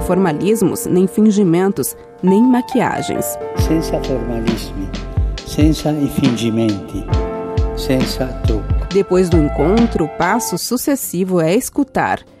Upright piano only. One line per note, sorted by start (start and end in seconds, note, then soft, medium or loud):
0.00 3.08 F3 medium
0.00 3.10 A#3 medium
0.00 3.11 C4 medium
0.00 3.12 D4 medium
0.00 2.25 A4 medium
2.27 2.68 A5 medium
2.72 2.94 G5 medium
2.96 3.55 F5 medium
3.16 3.39 D5 medium
3.41 3.82 A4 medium
3.55 7.06 F3 medium
3.55 7.07 A3 medium
3.60 7.08 C4 medium
3.60 7.10 E4 medium
3.65 7.11 G4 medium
7.08 10.58 F3 medium
7.08 10.58 A3 medium
7.13 10.58 C4 medium
7.13 10.58 E4 medium
7.18 10.58 A4 medium
9.34 9.56 E5 medium
9.58 9.76 F5 medium
9.77 10.18 G5 medium
10.21 10.58 A5 medium